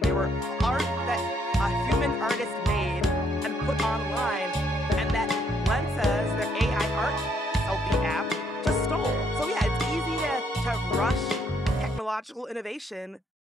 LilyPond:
<<
  \new Staff \with { instrumentName = "Violin section" } { \time 4/4 \key des \major \tempo 4 = 80 <f' des'' bes''>1 | <d' cis'' gis''>1 | <e' dis'' a''>2.~ <e' dis'' a''>8 <bes' ges'' des'''>8~ | <bes' ges'' des'''>1 | }
  \new Staff \with { instrumentName = "Clean electric guitar" } { \time 4/4 \key des \major <bes f' aes' des''>16 r8 <bes f' aes' des''>16 r16 <bes f' aes' des''>16 r4 <bes f' aes' des''>16 r8. <bes f' aes' ees''>16 r16 | <d' fis' gis' cis''>16 r8 <d' fis' gis' cis''>16 r8 <d' fis' gis' cis''>16 r8. <d' fis' gis' cis''>16 r8. <d' fis' gis' cis''>16 r16 | <b dis' gis' cis''>16 r8 <b dis' gis' cis''>16 r16 <b dis' gis' cis''>16 r4 <b dis' gis' cis''>16 r8. <bes ees' ges' ees''>16 r16 | <bes ees' ges' des''>16 r8 <bes ees' ges' des''>16 r8 <bes ees' ges' des''>16 r8. <bes ees' ges' des''>16 r8. <bes ees' ges' des''>16 r16 | }
  \new Staff \with { instrumentName = "Grand piano" } { \time 4/4 \key des \major << { r1 | r2. gis''8 e''8 | r1 | r1 | } \\ { <aes des' f' bes'>4. r4 <aes des' f' bes'>4 r8 | <gis d' fis' cis''>4. r4 <gis d' fis' cis''>4 r8 | <gis cis' dis' b'>4. r4 <gis cis' dis' b'>4 <aes des' ges' a' bes'>8~ | <aes des' ges' a' bes'>4 r4. <aes c' des' ges' bes'>4 r8 | } >> }
  \new Staff \with { instrumentName = "Fingered electric bass" } { \clef bass \time 4/4 \key des \major des,8 r16 f,4 r16 bes,,8 des,16 r8. des,8 | e,8 r16 d,4 r16 d,8 d,16 r8 bes,,16 fis,,8 | a,,8 r16 cis,4 r16 gis,,8 b,,16 r8. aes,,8 | aes,,8 r16 bes,,4 r16 bes,,8 f,,16 r8 ges,,16 c,8 | }
  \new DrumStaff \with { instrumentName = "Drums" } \drummode { \time 4/4 <hh bd>8 hh16 <bd ss>16 <hh ss>8 hh8 <hh bd>8 <hh bd>8 <hh ss>8 <hh bd>8 | <hh bd>8 hh8 <hh ss>8 hh8 hh8 <hh bd>16 bd16 <hh ss>8 <hh bd>8 | <hh bd>8 hh16 <bd ss>16 <hh ss>8 hh8 <hh bd>8 <hh bd>16 hh16 <hh ss>8 <hh bd>8 | hh8 hh16 bd16 <hh ss>8 hh8 hh16 hh16 hh16 <hh bd>16 <hh ss>8 <hho bd>8 | }
>>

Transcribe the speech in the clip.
They were art that a human artist made and put online, and that Lensa's, their AI art selfie app, just stole. So yeah, it's easy to to rush technological innovation